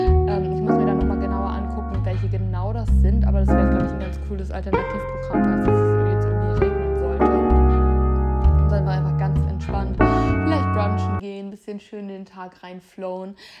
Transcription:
X:1
M:4/4
L:1/8
Q:"Swing" 1/4=64
K:Dblyd
V:1 name="Hollow-body jazz guitar"
_G3 z4 z | z2 c2 A2 G _G- | _G3 z4 z |]
V:2 name="Upright piano"
z [B,D_Gf]3 z3 [A,CEF] | z3 [A,CEF] z3 [B,=DEA]- | [B,=DEA]2 z3 [=A,^C^D^F]3 |]
V:3 name="Upright bass" clef=bass
E,,2 D,,2 A,,,2 C,,2 | D,,2 F,,,2 A,,,2 D,,2 | C,,2 =D,,2 (3^D,, =B,,, =A,,, ^F,,2 |]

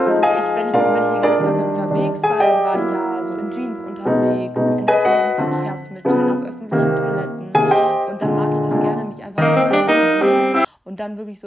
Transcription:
X:1
M:4/4
L:1/8
Q:1/4=181
K:Cdor
V:1 name="Grand piano"
z [_Aef_a]3 [FBdf]3 [DABd] | z4 z [_A_a] [Gdeg]2 | z8 | z4 z [^G=B^d^g] [^FBd^f]2 |
z8 | z4 z [_A_a] [Gceg]2 | z8 | [E,Ee]2 [G,Gg] [B,Bb]2 [G,Gg]2 [=E=e=e'] |]
V:2 name="Grand piano" clef=bass
[F,_A,E]4 [B,,A,D]4 | [E,G,D]3 [E,G,D] z4 | [_G,B,_F]8 | [=B,,^G,^D] z2 [B,,G,D] z4 |
[D,F,C] z3 [_D,F,_C] z3 | [C,E,B,]3 z2 [C,E,B,] z2 | z [B,,D,_A,]3 [B,,D,A,] z3 | z8 |]
V:3 name="Tenor saxophone"
z8 | z8 | z8 | z8 |
z8 | z8 | z8 | B, C D E2 C2 C |]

